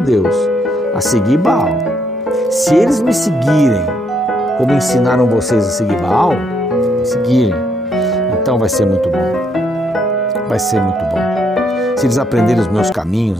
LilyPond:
<<
  \new Staff \with { instrumentName = "Vibraphone" } { \time 4/4 \key cis \minor \tempo 4 = 148 gis'8 b'4. cis''4. dis''8~ | dis''8 cis''4 b'8 c''4 r4 | e''8 dis''4 r8 fis''4 e''4 | b'4 cis''8 d''4 r4. |
gis'8 b'4. cis''4. dis''8~ | dis''8 cis''4 b'8 c''4 r4 | e''8 dis''4 r8 fis''4 e''4 | d''4 b'8 cis''4 r4 d''8 | }
  \new Staff \with { instrumentName = "Upright piano" } { \time 4/4 \key cis \minor r8 <gis gis' b'>4 <gis gis' b'>4 <gis gis' b'>4 <e e' e''>8 | <e e' e''>8 <a a' cis''>4 <a a' bis'>4 <f f' f''>8 <a a' c''>8 <e e' e''>8~ | <e e' e''>8 <gis gis' b'>4 <gis gis' b'>4 <gis gis' b'>4 <fis fis' fis''>8 | <fis fis' fis''>8 <b b' dis''>4 <gis gis' b'>4 <f f' f''>8 <aes aes' ces''>8 <fis fis' fis''>8~ |
<fis fis' fis''>8 <ais, gis' cis''>4 <ais ais' cis''>4 <ais ais' cis''>4 <fis fis' fis''>8 | <fis fis' fis''>8 <a a' cis''>4 <bis bis' dis''>4 <ges ges' ges''>8 <c' c'' ees''>8 <e e' e''>8~ | <e e' e''>8 <gis gis' b'>4 <gis gis' b'>4 <gis gis' b'>4 <fis fis' fis''>8 | <fis fis' fis''>8 <b b' d''>4 <gis gis' b'>4 <f f' f''>8 <aes aes' ces''>8 <fis fis' fis''>8 | }
>>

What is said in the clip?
Deus, a seguir Baal. Se eles me seguirem como ensinaram vocês a seguir Baal, me seguirem, então vai ser muito bom. Vai ser muito bom. Se eles aprenderem os meus caminhos,